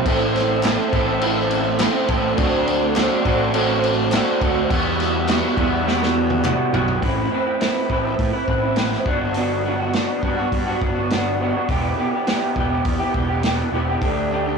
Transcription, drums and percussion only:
0.06 kick loud
0.06 crash medium
0.36 snare soft
0.36 crash medium
0.63 snare loud
0.63 clap medium
0.63 crash medium
0.93 kick loud
0.93 crash medium
1.21 crash medium
1.51 crash medium
1.79 snare loud
1.79 clap loud
1.79 crash medium
2.08 kick medium
2.08 crash medium
2.38 kick loud
2.38 crash medium
2.67 crash medium
2.96 snare loud
2.96 clap medium
2.96 crash medium
3.25 kick medium
3.25 crash medium
3.54 crash medium
3.84 crash medium
4.12 snare loud
4.12 clap loud
4.12 crash medium
4.41 kick medium
4.41 crash medium
4.70 kick loud
4.70 crash medium
5.00 snare soft
5.00 crash medium
5.29 snare loud
5.29 clap medium
5.29 crash medium
5.57 kick medium
5.57 crash medium
5.88 snare medium
6.03 snare medium
6.30 high tom medium
6.45 clap loud
6.45 mid tom medium
6.74 floor tom loud
6.88 floor tom medium
7.02 kick loud
7.02 open hi-hat soft
7.61 snare loud
7.61 open hi-hat medium
7.90 kick medium
8.19 kick loud
8.19 open hi-hat soft
8.48 kick medium
8.76 snare loud
8.76 open hi-hat soft
8.92 snare soft
9.06 kick loud
9.34 open hi-hat soft
9.93 snare loud
9.93 open hi-hat soft
10.23 kick medium
10.52 kick loud
10.52 open hi-hat soft
10.82 kick medium
11.10 snare loud
11.10 open hi-hat soft
11.69 kick loud
11.69 open hi-hat soft
12.27 snare loud
12.27 open hi-hat medium
12.56 kick medium
12.85 kick loud
12.85 open hi-hat soft
13.14 kick medium
13.43 snare loud
13.43 open hi-hat medium
14.02 kick loud
14.02 open hi-hat soft

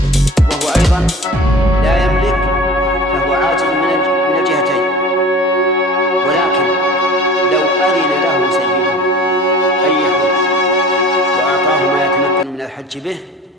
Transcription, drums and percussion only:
0.04 snare soft
0.14 open hi-hat medium
0.14 shaker medium
0.27 closed hi-hat medium
0.37 kick loud
0.37 closed hi-hat medium
0.37 shaker medium
0.51 snare soft
0.51 snare medium
0.61 snare medium
0.61 open hi-hat loud
0.61 shaker medium
0.68 snare medium
0.68 shaker medium
0.75 snare medium
0.75 closed hi-hat medium
0.75 shaker medium
0.80 snare medium
0.80 shaker medium
0.85 kick loud
0.85 snare loud
0.85 closed hi-hat medium
0.85 open hi-hat medium
1.09 open hi-hat medium
1.09 shaker medium
1.23 closed hi-hat medium
1.33 crash medium

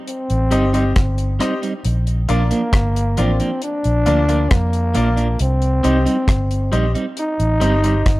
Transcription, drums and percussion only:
0.07 closed hi-hat medium
0.30 closed hi-hat soft
0.51 closed hi-hat medium
0.74 closed hi-hat medium
0.96 kick loud
0.96 cross-stick medium
0.96 closed hi-hat medium
1.18 closed hi-hat soft
1.40 cross-stick medium
1.40 closed hi-hat medium
1.63 closed hi-hat soft
1.85 closed hi-hat medium
2.07 closed hi-hat soft
2.29 closed hi-hat medium
2.51 closed hi-hat soft
2.73 kick loud
2.73 cross-stick loud
2.73 closed hi-hat medium
2.96 closed hi-hat medium
3.17 closed hi-hat medium
3.40 closed hi-hat soft
3.62 closed hi-hat medium
3.84 closed hi-hat soft
4.06 closed hi-hat medium
4.29 closed hi-hat medium
4.51 kick loud
4.51 cross-stick loud
4.51 closed hi-hat medium
4.73 closed hi-hat soft
4.95 closed hi-hat medium
5.17 closed hi-hat soft
5.39 closed hi-hat medium
5.62 closed hi-hat soft
5.84 closed hi-hat medium
6.06 closed hi-hat medium
6.28 kick loud
6.28 cross-stick loud
6.28 closed hi-hat loud
6.51 closed hi-hat medium
6.73 closed hi-hat medium
6.95 closed hi-hat medium
7.17 closed hi-hat medium
7.40 closed hi-hat soft
7.61 closed hi-hat medium
7.84 closed hi-hat medium
8.06 kick loud
8.06 cross-stick loud
8.06 closed hi-hat medium

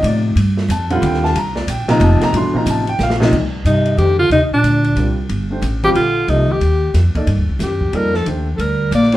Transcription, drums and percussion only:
0.04 ride medium
0.37 ride medium
0.57 snare soft
0.70 hi-hat pedal medium
0.70 ride medium
0.90 ride medium
1.03 ride medium
1.14 snare soft
1.24 snare medium
1.35 ride medium
1.56 snare medium
1.68 hi-hat pedal medium
1.68 ride medium
1.89 snare medium
1.89 ride medium
2.01 ride medium
2.21 snare medium
2.21 ride medium
2.34 ride medium
2.66 hi-hat pedal medium
2.66 ride medium
2.87 ride medium
2.99 snare medium
2.99 hi-hat pedal medium
3.10 snare medium
3.22 snare loud
3.33 kick medium
3.33 crash medium
3.65 hi-hat pedal medium
3.65 ride medium
3.86 ride soft
3.98 ride medium
4.31 ride medium
4.64 hi-hat pedal medium
4.64 ride medium
4.84 ride soft
4.97 ride medium
5.29 ride medium
5.62 hi-hat pedal medium
5.62 ride medium
5.84 ride soft
5.95 ride medium
6.28 ride medium
6.61 ride medium
6.94 snare soft
6.94 hi-hat pedal medium
6.94 ride medium
7.15 kick medium
7.15 ride soft
7.27 ride medium
7.60 snare soft
7.60 hi-hat pedal medium
7.60 ride medium
7.81 kick medium
7.93 ride medium
8.14 snare soft
8.26 ride medium
8.59 ride medium
8.92 hi-hat pedal medium
8.92 ride medium
9.03 snare soft
9.12 snare soft
9.12 ride soft

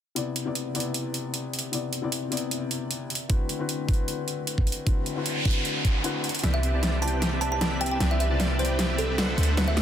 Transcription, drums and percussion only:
0.16 closed hi-hat medium
0.36 closed hi-hat medium
0.55 closed hi-hat medium
0.75 closed hi-hat soft
0.80 closed hi-hat medium
0.94 closed hi-hat medium
1.14 closed hi-hat medium
1.34 closed hi-hat medium
1.53 closed hi-hat soft
1.59 closed hi-hat medium
1.73 closed hi-hat medium
1.93 closed hi-hat medium
2.12 closed hi-hat medium
2.32 closed hi-hat soft
2.37 closed hi-hat medium
2.51 closed hi-hat medium
2.71 closed hi-hat medium
2.91 closed hi-hat medium
3.10 closed hi-hat medium
3.15 closed hi-hat medium
3.30 kick loud
3.30 closed hi-hat medium
3.49 closed hi-hat medium
3.69 closed hi-hat medium
3.89 kick loud
3.89 closed hi-hat soft
3.94 closed hi-hat medium
4.08 closed hi-hat medium
4.28 closed hi-hat medium
4.47 closed hi-hat medium
4.58 kick medium
4.67 closed hi-hat soft
4.72 closed hi-hat medium
4.87 kick loud
4.87 closed hi-hat medium
5.06 closed hi-hat medium
5.26 closed hi-hat medium
5.45 kick loud
5.45 closed hi-hat soft
5.51 closed hi-hat medium
5.65 closed hi-hat medium
5.85 kick medium
5.85 closed hi-hat medium
6.04 closed hi-hat medium
6.24 closed hi-hat medium
6.29 closed hi-hat medium
6.35 closed hi-hat medium
6.39 closed hi-hat medium
6.44 snare soft
6.44 closed hi-hat medium
6.63 closed hi-hat medium
6.83 snare soft
6.83 closed hi-hat medium
7.02 closed hi-hat medium
7.08 closed hi-hat medium
7.22 snare medium
7.22 closed hi-hat medium
7.42 closed hi-hat medium
7.61 snare medium
7.61 closed hi-hat medium
7.81 closed hi-hat medium
7.86 closed hi-hat medium
8.00 snare medium
8.00 closed hi-hat medium
8.20 closed hi-hat medium
8.40 snare medium
8.40 closed hi-hat medium
8.59 closed hi-hat medium
8.65 closed hi-hat medium
8.79 snare medium
8.79 closed hi-hat medium
8.99 closed hi-hat medium
9.18 snare medium
9.18 closed hi-hat medium
9.38 closed hi-hat medium
9.43 closed hi-hat medium
9.57 snare medium
9.57 closed hi-hat medium
9.77 snare medium
9.77 closed hi-hat medium

